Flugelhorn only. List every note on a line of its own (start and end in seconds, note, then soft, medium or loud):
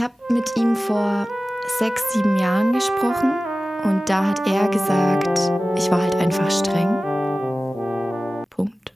0.21 0.59 C5 medium
0.58 0.93 G4 medium
0.94 1.31 A#4 medium
1.29 2.03 B4 medium
2.02 2.73 C5 medium
2.73 3.08 G4 medium
3.08 3.47 F4 medium
3.46 4.16 D#4 medium
4.17 4.54 D4 medium
4.53 5.59 G4 medium
5.59 6.30 A4 medium
6.30 6.66 D4 medium
6.67 7.05 F4 medium
7.03 7.50 G4 medium
7.75 8.13 G4 medium
8.12 8.44 D4 medium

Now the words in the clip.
habe mit ihm vor sechs, sieben Jahren gesprochen und da hat er gesagt, ich war halt einfach streng. Punkt